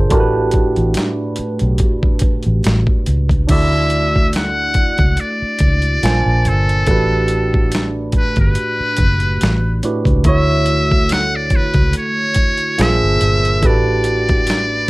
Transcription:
Already playing: G1 A#2 A#3 D4 G#4 C5
0.09 A1 A2 A3 D4 F#4 G4, kick, closed hi-hat
0.13 A#4
0.20 B4
0.51 kick, closed hi-hat
0.76 A1, closed hi-hat
0.94 snare, closed hi-hat
1.36 muted fingered electric bass stroke, closed hi-hat
1.59 B1, closed hi-hat
1.78 kick, closed hi-hat
2.03 kick
2.19 muted fingered electric bass stroke, kick, closed hi-hat
2.43 A1, closed hi-hat
2.64 A1, snare, closed hi-hat
2.87 kick
3.06 C#2, closed hi-hat
3.29 kick, closed hi-hat
3.47 D2 A3 D4 E4 F#4, kick, closed hi-hat, crash
3.51 D5 E5
3.90 closed hi-hat
4.16 kick
4.33 F#5, snare, closed hi-hat
4.74 muted fingered electric bass stroke, kick, closed hi-hat
4.98 C#2, kick, closed hi-hat
5.17 D5, closed hi-hat
5.42 muted fingered electric bass stroke
5.59 C#2, kick, closed hi-hat
5.82 closed hi-hat
6.03 A#1 A#2 A#3 D4 C5 G#5, snare, closed hi-hat
6.26 A#1
6.45 G1 A4, closed hi-hat
6.69 closed hi-hat
6.86 A1 A2 A3 D4 F#4 G4, kick, closed hi-hat
6.91 B4
7.28 closed hi-hat
7.54 kick
7.72 snare, closed hi-hat
8.12 muted fingered electric bass stroke, kick, closed hi-hat
8.17 B4
8.36 G1, kick, closed hi-hat
8.40 B4
8.55 closed hi-hat
8.80 muted fingered electric bass stroke
8.97 F#1, kick, closed hi-hat
9.20 closed hi-hat
9.41 A1, snare, closed hi-hat
9.83 A2 A3 D4 F#4 G4 B4, closed hi-hat
10.05 C#2, kick, closed hi-hat
10.24 D2 D3 A3 E4 F#4 E5, kick, closed hi-hat
10.28 C#5
10.66 closed hi-hat
10.92 kick
11.09 F#5, snare, closed hi-hat
11.36 D5
11.50 muted fingered electric bass stroke, kick, closed hi-hat
11.55 B4
11.74 C#2, kick, closed hi-hat
11.93 closed hi-hat
11.98 C#5
12.34 kick, closed hi-hat
12.57 closed hi-hat
12.78 A#1 A#2 A#3 D4 G#4 C5 E5, snare, closed hi-hat
13.02 G1
13.21 G1, closed hi-hat
13.45 closed hi-hat
13.61 A1 A2 A3 C#4 F#4 G4, kick, closed hi-hat
13.65 B4 D5
13.69 D4
14.04 closed hi-hat
14.29 kick, closed hi-hat
14.47 snare, closed hi-hat

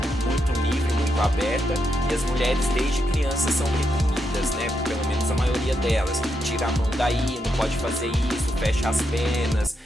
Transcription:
Already playing: D4 F4 A4 G5
0.00 C2, snare, closed hi-hat
0.12 kick, closed hi-hat
0.20 A#1, closed hi-hat
0.29 snare
0.37 D2, kick, closed hi-hat
0.47 closed hi-hat
0.55 closed hi-hat
0.72 snare, closed hi-hat
0.81 snare, closed hi-hat
0.90 snare, closed hi-hat
0.98 snare
1.07 G4, closed hi-hat, open hi-hat
1.16 snare
1.24 kick, snare, closed hi-hat
1.33 closed hi-hat
1.37 C2
1.41 snare, closed hi-hat
1.58 A#1, snare, closed hi-hat
1.76 F1, closed hi-hat
1.84 closed hi-hat
1.93 closed hi-hat
2.02 closed hi-hat
2.10 snare, closed hi-hat
2.19 snare, closed hi-hat
2.27 closed hi-hat
2.35 snare
2.44 snare, closed hi-hat
2.54 snare
2.62 snare, closed hi-hat
2.70 snare, closed hi-hat
2.79 snare, closed hi-hat
2.88 closed hi-hat
2.96 closed hi-hat
3.14 D2 E5, kick, closed hi-hat
3.22 closed hi-hat
3.31 closed hi-hat
3.48 snare, closed hi-hat
3.57 snare, closed hi-hat
3.66 snare, closed hi-hat
3.73 snare
3.83 closed hi-hat, open hi-hat
4.00 kick, closed hi-hat
4.09 closed hi-hat
4.17 snare, closed hi-hat
4.34 snare, closed hi-hat
4.43 snare
4.52 D2, closed hi-hat
4.60 closed hi-hat
4.69 closed hi-hat
4.77 closed hi-hat
4.86 snare, closed hi-hat
4.95 snare, closed hi-hat
5.03 closed hi-hat
5.12 snare
5.21 closed hi-hat
5.38 kick, snare, closed hi-hat
5.47 C#2, snare, closed hi-hat
5.55 snare, closed hi-hat
5.64 kick, closed hi-hat
5.72 C2, closed hi-hat
5.81 snare
5.90 D2, kick, closed hi-hat
5.98 closed hi-hat
6.07 closed hi-hat
6.24 snare, closed hi-hat
6.33 snare, closed hi-hat
6.41 snare, closed hi-hat
6.58 closed hi-hat, open hi-hat
6.67 snare
6.76 kick, closed hi-hat
6.84 closed hi-hat
6.89 C2
6.93 snare, closed hi-hat
7.09 A#1, snare, closed hi-hat
7.19 snare
7.28 closed hi-hat
7.36 closed hi-hat
7.44 F1, snare, closed hi-hat
7.54 snare, closed hi-hat
7.62 snare, closed hi-hat
7.71 snare, closed hi-hat
7.79 D2, closed hi-hat
7.88 snare
7.96 closed hi-hat
8.14 kick, snare, closed hi-hat
8.22 snare, closed hi-hat
8.31 snare, closed hi-hat
8.39 kick, closed hi-hat
8.48 closed hi-hat
8.56 snare
8.65 D2 D5, kick, closed hi-hat
8.74 closed hi-hat
8.83 closed hi-hat
9.00 snare, closed hi-hat
9.09 snare, closed hi-hat
9.17 snare, closed hi-hat
9.26 snare
9.34 closed hi-hat, open hi-hat
9.43 snare
9.52 kick, closed hi-hat
9.60 closed hi-hat
9.64 C2

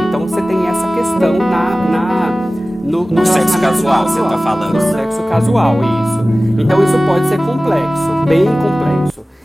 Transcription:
Already playing: F#3 A3 E4 F#4 G#4
0.32 E4
0.52 E4
1.16 F#3 A3 C#4
1.21 E4 F#4
1.40 B3
1.80 F#3 A3
1.85 E4 A4
2.09 B3
3.11 E3 G3 A3
3.17 D4 F#4
3.86 E4
4.05 E4
4.68 E3 G3 A3
4.74 D4 F#4
4.93 A3
5.33 A#2 G3
5.38 A3 A#3
5.46 C#4
5.62 C#4
5.82 E4
6.22 A#2 G3
6.26 A3 E4
6.65 D3 F#3
6.69 C#4 E4 F#4
7.38 E4
7.58 E4
8.22 D3 F#3 C#4
8.27 C#4 E4
8.46 B3
8.85 D3 F#3
8.90 C#4 F#4

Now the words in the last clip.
Então você tem essa questão na, na no, no, no relacionamento sexo casual, casual, você tá falando. No sexo casual, isso. Então isso pode ser complexo, bem complexo.